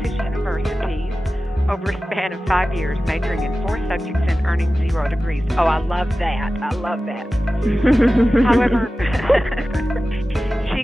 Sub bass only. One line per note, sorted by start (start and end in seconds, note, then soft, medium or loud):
0.04 0.93 F#1 loud
0.96 1.53 E1 loud
1.56 1.70 C#2 medium
2.47 3.35 F#1 loud
3.38 3.96 E1 loud
4.14 4.87 C#2 medium
4.89 5.77 G#1 loud
5.80 6.38 F#1 loud
6.41 6.54 D#1 medium
7.32 8.20 G#1 loud
8.23 8.80 F#1 loud
8.99 9.41 G#1 medium
9.44 9.71 D#1 medium
9.74 10.62 F#1 loud
10.65 10.79 E1 loud